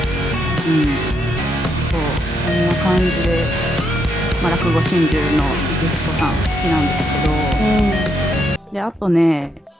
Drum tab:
CC |x-x-x-x-x-x-x-x-|x-x-x-x-x-x-x-x-|x-x-x-x-x-x-----|x---x---x---x---|
SD |----o-------o---|----o-------o---|----o-------o---|----o-----o-o---|
T1 |----------------|----------------|-------------o--|----------------|
T2 |----------------|----------------|--------------o-|----------------|
FT |----------------|----------------|---------------o|----------------|
BD |o-----o-o-----o-|o-----o-o-----o-|o-----o-o-------|o-----o-o-o-----|